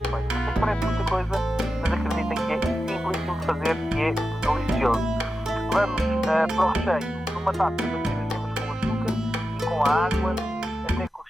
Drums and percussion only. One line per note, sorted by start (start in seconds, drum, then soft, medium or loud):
0.05 high bongo medium
0.05 high conga soft
0.05 high timbale medium
0.30 high bongo soft
0.30 high conga soft
0.30 high timbale medium
0.30 claves medium
0.56 high bongo soft
0.56 low bongo medium
0.56 high conga soft
0.56 low timbale medium
0.82 high bongo soft
0.82 high conga medium
0.82 high timbale medium
1.07 high bongo medium
1.07 high conga soft
1.07 high timbale medium
1.07 claves medium
1.33 high bongo soft
1.33 high conga soft
1.59 high bongo medium
1.59 high conga medium
1.59 high timbale medium
1.84 high bongo soft
1.84 low conga medium
1.84 high timbale medium
1.84 claves medium
2.11 high bongo medium
2.11 high conga soft
2.11 low conga medium
2.37 high bongo soft
2.37 high conga soft
2.37 high timbale medium
2.62 high bongo soft
2.62 low bongo medium
2.62 high conga medium
2.62 high timbale medium
2.62 low timbale medium
2.62 claves medium
3.14 high bongo medium
3.14 high timbale medium
3.39 high bongo soft
3.39 high conga soft
3.65 high bongo medium
3.65 high conga loud
3.65 high timbale medium
3.65 claves medium
3.92 high bongo soft
3.92 high timbale medium
4.17 high bongo medium
4.17 high conga soft
4.43 high bongo soft
4.43 high conga soft
4.43 high timbale medium
4.43 claves medium
4.68 high bongo soft
4.68 low bongo medium
4.68 high conga medium
4.68 high timbale medium
4.68 low timbale medium
4.94 high conga medium
5.20 high bongo medium
5.20 high conga soft
5.20 high timbale loud
5.20 claves medium
5.46 high bongo soft
5.46 high conga soft
5.72 high bongo medium
5.72 high conga loud
5.72 high timbale medium
5.98 high bongo soft
5.98 low conga medium
5.98 high timbale medium
5.98 claves medium
6.23 high bongo medium
6.23 high conga soft
6.23 low conga medium
6.49 high bongo soft
6.49 high conga soft
6.49 high timbale medium
6.75 high bongo soft
6.75 low bongo medium
6.75 high conga medium
6.75 high timbale medium
6.75 low timbale medium
6.75 claves medium
7.27 high bongo medium
7.27 high conga soft
7.27 high timbale medium
7.53 high bongo soft
7.53 high conga soft
7.79 high bongo medium
7.79 high conga medium
7.79 high timbale medium
7.79 claves medium
8.05 high bongo soft
8.05 high timbale medium
8.31 high bongo medium
8.31 high conga soft
8.56 high bongo medium
8.56 high conga soft
8.56 high timbale medium
8.56 claves medium
8.82 high conga medium
8.82 high timbale medium
9.08 low bongo medium
9.08 high conga medium
9.34 high bongo medium
9.34 high conga soft
9.34 high timbale medium
9.34 claves medium
9.60 high bongo soft
9.60 high conga soft
9.85 high bongo medium
9.85 high conga medium
9.85 high timbale medium
10.11 high bongo soft
10.11 low conga medium
10.11 high timbale medium
10.11 claves medium
10.37 high bongo medium
10.37 high conga soft
10.63 high bongo soft
10.63 high conga soft
10.63 high timbale medium
10.89 high bongo soft
10.89 low bongo medium
10.89 high conga medium
10.89 high timbale medium
10.89 claves medium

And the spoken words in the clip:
de feita. Eu sei que parece muita coisa, mas acreditem que é simplíssimo de fazer e é delicioso. Vamos ah, para o recheio, numa taça, bater as gemas com o açúcar e com a água até que